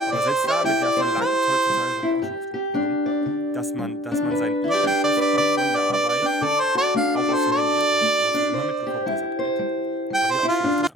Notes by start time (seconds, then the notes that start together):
Already playing: G4 G5
0.11 C3 C5 D5
0.29 C5
0.44 G4 D5
0.64 G3 E4 G5
0.84 D5
0.97 C5
1.02 C5
1.17 G3 C5
1.70 G3
2.03 E4
2.22 G2 G4
2.54 G4
2.74 G3 D4
3.06 D5
3.26 D3
3.79 G3
4.12 D4
4.30 G2 B4
4.64 E4
4.70 G4 D5
4.84 G3 D4 G5
5.04 D5
5.17 B4 D5
5.37 D3 D5
5.57 G5
5.75 D5
5.90 G3 D5
6.09 D5
6.22 D4
6.27 G5
6.41 D3 A4 D5
6.60 C5
6.75 F#4 D5
6.94 A3 D4 F5
7.15 D5
7.29 A4
7.34 C5
7.48 A2 D5
8.01 A3
8.34 D4
8.53 C3 C5
8.87 G4
9.06 G3 E4
9.39 C5
9.59 G3
10.10 G3 G5
10.31 C5
10.43 E4
10.48 F4
10.64 G2 D4
10.83 F4